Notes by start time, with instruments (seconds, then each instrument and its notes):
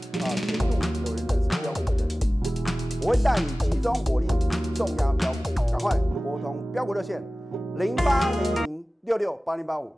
Already playing: felt piano B2 F#3 G#3 D#4
0.02 closed hi-hat
0.13 felt piano B2 F#3 G#3 D#4, snare, closed hi-hat
0.20 snare, closed hi-hat
0.25 snare, closed hi-hat
0.31 snare
0.37 snare, closed hi-hat
0.43 snare
0.49 snare
0.54 felt piano D#3, snare
0.59 808-style bass D#2, felt piano F#3 A#3 F4, kick, closed hi-hat
0.71 closed hi-hat
0.82 snare, clap, closed hi-hat
0.95 closed hi-hat
1.06 closed hi-hat
1.18 closed hi-hat
1.29 808-style bass D#2, kick, closed hi-hat
1.52 808-style bass D#3, snare, clap, closed hi-hat
1.64 closed hi-hat
1.75 808-style bass D#2, closed hi-hat
1.87 808-style bass D#2, kick, closed hi-hat
1.98 closed hi-hat
2.10 closed hi-hat
2.21 808-style bass E1, kick, closed hi-hat
2.42 felt piano B2 E3 G#3, closed hi-hat
2.47 felt piano E4
2.56 closed hi-hat
2.67 snare, clap, closed hi-hat
2.79 closed hi-hat
2.91 closed hi-hat
3.02 closed hi-hat
3.14 808-style bass E1, kick, open hi-hat
3.36 snare, clap, closed hi-hat
3.49 closed hi-hat
3.60 808-style bass E2, kick, closed hi-hat
3.72 808-style bass G#1, kick, closed hi-hat
3.83 closed hi-hat
3.95 closed hi-hat
4.06 808-style bass B1, kick, closed hi-hat
4.26 808-style bass D#2, felt piano D#3 F#3 A#3, kick, closed hi-hat
4.32 felt piano F4
4.41 closed hi-hat
4.52 snare, clap, closed hi-hat
4.64 closed hi-hat
4.76 closed hi-hat
4.87 closed hi-hat
4.99 808-style bass D#2, kick, closed hi-hat
5.21 snare, clap, closed hi-hat
5.33 closed hi-hat
5.45 808-style bass D#2, closed hi-hat
5.56 808-style bass A#2, kick, closed hi-hat
5.68 closed hi-hat
5.80 closed hi-hat
5.90 808-style bass D#2, felt piano D#3 F#3 A#3 F4, kick, closed hi-hat
6.11 felt piano B2 F#3 G#3
6.17 felt piano D#4
7.51 felt piano B2 F#3 G#3 D#4
7.96 808-style bass D#2, felt piano D#3 F#3 A#3, clean electric guitar F3 F4, analog synth pad A#4 D#5 F5 D#6, kick, closed hi-hat, crash
8.01 felt piano F4
8.10 closed hi-hat
8.21 clean electric guitar G#3 G#4, snare, clap, closed hi-hat
8.33 closed hi-hat
8.45 closed hi-hat
8.56 clean electric guitar A#3 A#4, closed hi-hat